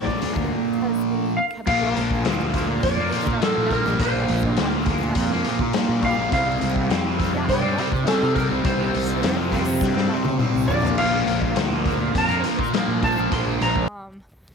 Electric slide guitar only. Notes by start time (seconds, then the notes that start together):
Already playing: D5
1.37 F5
1.67 F5
2.83 D5
3.44 A4
3.73 A#4
4.01 C5
4.78 A#4
6.05 F5
6.33 F5
7.50 D5
8.07 A4
8.36 A#4
8.65 C5
10.68 D5
10.98 F5
12.18 A#5
12.78 A5
13.04 A5
13.33 C6
13.62 A#5